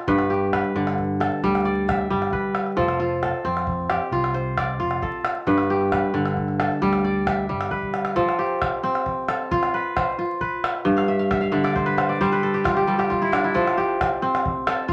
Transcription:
Already playing: kora F4 A4 C5 D5
0.08 fingered electric bass G1, kora G2 B4, calabash thump, calabash click
0.18 calabash click
0.30 kora G4
0.53 kora B4, calabash thump, calabash click
0.75 fingered electric bass G2, kora D3
0.87 calabash click
0.98 calabash thump
1.20 kora A4, calabash click
1.43 fingered electric bass D2, kora G3, calabash thump
1.55 calabash click
1.65 kora D5
1.88 kora E5, calabash thump, calabash click
2.10 fingered electric bass G1, kora G3
2.22 calabash click
2.32 kora B4, calabash thump
2.55 calabash click
2.66 calabash click
2.77 fingered electric bass F1, kora F3 A4, calabash thump, calabash click
2.88 calabash click
3.00 kora F4
3.23 kora A4, calabash thump, calabash click
3.44 fingered electric bass F2, kora C4
3.57 calabash click
3.67 calabash thump
3.90 kora G4, calabash click
4.11 fingered electric bass C2, kora F4, calabash thump
4.24 calabash click
4.34 kora C5
4.57 kora D5, calabash thump, calabash click
4.80 fingered electric bass F1, kora F4
4.91 calabash click
5.02 kora A4, calabash thump
5.25 calabash click
5.36 calabash click
5.47 fingered electric bass G1, kora G2 B4, calabash thump, calabash click
5.58 calabash click
5.70 kora G4, calabash click
5.81 calabash click
5.92 kora B4, calabash thump, calabash click
6.14 fingered electric bass G2, kora D3, calabash click
6.25 calabash click
6.37 calabash thump
6.48 calabash click
6.60 kora A4, calabash click
6.71 calabash click
6.82 fingered electric bass D2, kora G3, calabash thump
6.93 calabash click
7.04 kora D5
7.27 kora E5, calabash thump, calabash click
7.49 fingered electric bass G1, kora G3
7.61 calabash click
7.71 kora B4, calabash thump
7.83 calabash thump
7.94 calabash click
8.05 calabash click
8.16 kora F3 A4, calabash thump, calabash click
8.29 calabash click
8.39 kora G4
8.62 calabash thump, calabash click
8.83 kora C4
8.95 calabash click
9.06 calabash thump
9.28 kora A4, calabash click
9.51 kora F4, calabash thump
9.63 calabash click
9.74 kora B4
9.96 kora C5, calabash thump, calabash click
10.18 kora F4
10.41 kora B4, calabash thump
10.64 calabash click
10.75 calabash click
10.85 kora G2, calabash thump, calabash click
10.97 kora F5, calabash click
11.08 kora E5
11.19 kora F5
11.31 kora E5, calabash thump, calabash click
11.41 kora F5
11.52 kora D3 E5
11.64 kora D5, calabash click
11.75 kora C5, calabash thump
11.86 kora B4
11.97 kora C5, calabash click
12.09 kora D5
12.21 kora G3 C5, calabash thump
12.32 kora B4
12.43 kora A4
12.54 kora G4
12.64 kora F4, calabash thump, calabash click
12.77 kora G4
12.87 kora G3 A4
12.99 kora G4, calabash click
13.10 kora F4, calabash thump
13.22 kora E4
13.32 kora D4, calabash click
13.44 kora E4, calabash click
13.54 kora F3 A4, calabash thump, calabash click
13.67 calabash click
13.77 kora G4
14.01 calabash thump, calabash click
14.22 kora C4
14.35 calabash click
14.45 calabash thump
14.67 kora A4, calabash click
14.88 kora F4, calabash thump

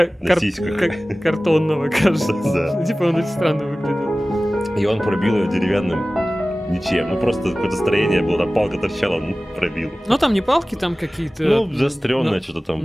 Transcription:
0.58 felt piano G#2, string section G#2 D#3 B3 G#4, grand piano G#4
0.81 grand piano A#4
1.27 felt piano G#3, grand piano B4
1.51 felt piano G#2, grand piano A#4
1.74 felt piano B3
1.98 felt piano G#2
2.20 felt piano D#4, grand piano B4
2.44 string section C#2 C#3 E4, felt piano C#3, grand piano C#5
2.67 grand piano D#5
3.14 felt piano G#3, grand piano E5
3.37 felt piano C#3, grand piano C#5
3.60 felt piano C#4
3.83 felt piano C#3, grand piano A#4
4.06 felt piano E4, grand piano G#4
4.30 felt piano G#2, string section G#2 D#3 B3, grand piano G#4
4.53 grand piano A#4
5.00 felt piano G#3, grand piano B4
5.23 felt piano G#2, grand piano A#4
5.46 felt piano B3
5.69 felt piano G#2
5.93 felt piano D#4, grand piano B4
6.16 string section E2 E3 G#3 F#4, felt piano F#3, grand piano E5
6.39 grand piano D#5
6.86 felt piano B3, grand piano E5
7.09 felt piano F#3, grand piano C#5
7.33 felt piano E4
7.56 felt piano F#3, grand piano A#4
7.78 felt piano F#4, grand piano G#4
7.96 felt piano D#3 G#3
8.02 string section G#3 G#4 B4 D#5, felt piano B3, grand piano G#4
8.08 felt piano D#4

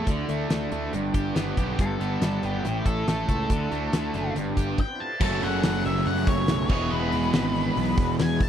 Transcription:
0.07 picked electric bass D2, overdriven electric guitar D3, tonewheel organ A3 E4 D5, kick, closed hi-hat
0.29 picked electric bass D2, overdriven electric guitar A3, closed hi-hat
0.50 picked electric bass D2, overdriven electric guitar D3, snare, closed hi-hat
0.72 picked electric bass D2, overdriven electric guitar A3, closed hi-hat
0.92 picked electric bass G1, overdriven electric guitar G2, tonewheel organ B3 G4 D5, closed hi-hat
1.14 picked electric bass G1, overdriven electric guitar G4, kick, closed hi-hat
1.35 picked electric bass G1, overdriven electric guitar B3, snare, closed hi-hat
1.57 picked electric bass B1, overdriven electric guitar G4, kick, closed hi-hat
1.77 picked electric bass G1, overdriven electric guitar G2, tonewheel organ B3 G4 D5, kick, closed hi-hat
1.81 lead electric guitar A4
2.00 picked electric bass G1, overdriven electric guitar B3, closed hi-hat
2.21 picked electric bass G1, overdriven electric guitar G3, snare, closed hi-hat
2.43 picked electric bass G1, overdriven electric guitar B3, lead electric guitar G4, closed hi-hat
2.62 picked electric bass A1, overdriven electric guitar A2, tonewheel organ A3 E4 C#5, closed hi-hat
2.86 picked electric bass A1, overdriven electric guitar A4, lead electric guitar A4, kick, closed hi-hat
3.07 picked electric bass A1, overdriven electric guitar A3, lead electric guitar A4, snare, closed hi-hat
3.28 picked electric bass C#2, overdriven electric guitar A4, kick, closed hi-hat
3.49 picked electric bass D2, overdriven electric guitar D3, tonewheel organ A3 E4 D5, kick, closed hi-hat
3.71 picked electric bass D2, overdriven electric guitar A3, closed hi-hat
3.93 picked electric bass D2, overdriven electric guitar D3, snare, closed hi-hat
4.14 picked electric bass F#1, overdriven electric guitar A3, closed hi-hat
4.35 picked electric bass G1, overdriven electric guitar G2, tonewheel organ B3 G4 D5, closed hi-hat
4.57 picked electric bass G1, overdriven electric guitar G4, kick, closed hi-hat
4.78 lead electric guitar G5, kick, crash
4.87 tonewheel organ B3 C4
4.92 tonewheel organ D4 E4
4.98 tonewheel organ F4 G4, lead electric guitar A5
5.03 tonewheel organ A4 B4
5.09 tonewheel organ C5 D5
5.14 tonewheel organ E5 F5
5.20 picked electric bass F#1, overdriven electric guitar F#2 C#3 F#3 A3 C#4, tonewheel organ A3 F#4 C#5, lead electric guitar A5, kick, crash
5.24 overdriven electric guitar A4
5.42 picked electric bass F#1, lead electric guitar F#5, open hi-hat
5.63 picked electric bass F#1, lead electric guitar F#5, snare, open hi-hat
5.85 picked electric bass F#1, lead electric guitar E5, open hi-hat
6.06 picked electric bass F#2, lead electric guitar F#5, open hi-hat
6.27 picked electric bass F#1, lead electric guitar C#5, kick, open hi-hat
6.48 picked electric bass B1, snare, open hi-hat
6.69 picked electric bass E1, overdriven electric guitar E2 B2 E3 G#3 B3, tonewheel organ A3 F4 C5, lead electric guitar C#5, kick, crash
6.73 overdriven electric guitar G#4
6.84 tonewheel organ G#3 E4 B4
6.91 picked electric bass E1, lead electric guitar B4
7.12 picked electric bass E1, open hi-hat
7.33 picked electric bass G#1, snare, open hi-hat
7.55 open hi-hat
7.77 picked electric bass B1, open hi-hat
7.97 picked electric bass E1, kick, open hi-hat
8.19 picked electric bass E2, lead electric guitar G#5, snare, open hi-hat
8.40 picked electric bass E1, lead electric guitar A5, kick, open hi-hat

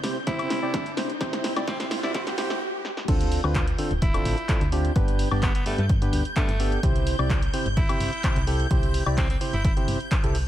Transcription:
Already playing: string machine G6, riser
0.03 synth stab C3 C4 E4 G4 C5, snare, open hi-hat
0.27 synth stab C3 C4 E4 G4 C5, alto saxophone E4, kick, snare, closed hi-hat
0.39 closed hi-hat, high woodblock
0.50 snare, open hi-hat
0.63 synth stab C3 C4 E4 G4 D5
0.74 kick, snare, closed hi-hat
0.86 closed hi-hat
0.97 synth stab C3 C4 E4 G4 C5, snare, open hi-hat
1.10 closed hi-hat
1.21 synth stab C3 C4 E4 G4 C5, kick, snare, closed hi-hat
1.33 snare, closed hi-hat
1.44 snare, open hi-hat
1.56 synth stab C3 C4 E4 G4 D5, snare, closed hi-hat, high woodblock
1.68 synth stab C3 C4 E4 G4 C5, alto saxophone C4, kick, snare, closed hi-hat
1.80 alto saxophone C4, snare, closed hi-hat
1.91 snare, open hi-hat
2.03 synth stab C3 C4 E4 G4 D5, alto saxophone E4, snare
2.14 synth stab C3 C4 E4 G4 C5, alto saxophone E4, kick, snare, closed hi-hat
2.27 snare, closed hi-hat
2.38 synth stab C3 C4 E4 G4 C5, snare, open hi-hat
2.50 snare
2.85 snare
2.97 snare
3.08 fm bass D2, synth stab D3 C4 D4 F4 A4, string machine G6, kick, closed hi-hat, crash
3.21 closed hi-hat
3.32 open hi-hat
3.44 fm bass D2, synth stab D3 C4 D4 F4 B4, high woodblock
3.55 kick, clap, closed hi-hat
3.67 closed hi-hat
3.79 synth stab D3 C4 D4 F4 A4, open hi-hat
3.91 fm bass D1, closed hi-hat
4.02 alto saxophone E4, kick, closed hi-hat
4.14 synth stab D3 C4 D4 F4 A4, closed hi-hat, high woodblock
4.25 fm bass A1, open hi-hat
4.38 closed hi-hat
4.49 synth stab D3 C4 D4 F4 A4, kick, clap, closed hi-hat
4.61 fm bass D2, closed hi-hat
4.72 synth stab C4 D4 F4 G4, open hi-hat
4.85 closed hi-hat
4.96 fm bass G1, synth stab G2 B3 D4 G4 B4, kick, closed hi-hat
5.08 closed hi-hat
5.19 open hi-hat
5.31 fm bass G1, synth stab G2 B3 D4 G4 D5, high woodblock
5.42 alto saxophone B3, kick, clap, closed hi-hat
5.55 alto saxophone B3, closed hi-hat
5.66 synth stab G2 B3 D4 G4 B4, alto saxophone A3, open hi-hat
5.78 fm bass G2, alto saxophone A3, closed hi-hat
5.89 kick, closed hi-hat
6.02 synth stab G2 B3 D4 G4 B4, closed hi-hat
6.13 fm bass D2, open hi-hat
6.25 closed hi-hat
6.36 synth stab G2 B3 D4 G4 B4, alto saxophone A3, kick, clap, closed hi-hat
6.49 fm bass G1, closed hi-hat
6.60 synth stab B3 D4 G4 A4, open hi-hat
6.72 closed hi-hat
6.83 fm bass C2, synth stab C3 C4 E4 G4 C5, kick, closed hi-hat
6.96 closed hi-hat
7.07 open hi-hat
7.19 fm bass C2, synth stab C3 C4 E4 G4 D5, high woodblock
7.30 kick, clap, closed hi-hat
7.42 closed hi-hat
7.54 synth stab C3 C4 E4 G4 C5, open hi-hat
7.66 fm bass G1, closed hi-hat
7.77 alto saxophone E4, kick, closed hi-hat
7.89 synth stab C3 C4 E4 G4 C5, closed hi-hat, high woodblock
8.00 fm bass G1, open hi-hat
8.24 synth stab C3 C4 E4 G4 C5, kick, clap, closed hi-hat
8.36 fm bass C2, closed hi-hat
8.47 synth stab C3 C4 E4 G4 A4, open hi-hat
8.60 closed hi-hat
8.71 fm bass C2, synth stab C3 C4 E4 G4 C5, kick, closed hi-hat
8.83 closed hi-hat
8.94 open hi-hat
9.06 fm bass C2, synth stab C3 C4 E4 G4 D5, high woodblock
9.18 alto saxophone C4, kick, clap, closed hi-hat
9.30 alto saxophone C4, closed hi-hat
9.41 synth stab C3 C4 E4 G4 C5, open hi-hat
9.53 fm bass G1, alto saxophone E4, closed hi-hat
9.65 alto saxophone E4, kick, closed hi-hat
9.77 synth stab C3 C4 E4 G4 C5, closed hi-hat
9.88 fm bass G1, open hi-hat
10.00 closed hi-hat
10.11 kick, clap, closed hi-hat
10.24 fm bass C2, synth stab C3 C4 E4 G4 A4, closed hi-hat
10.35 open hi-hat

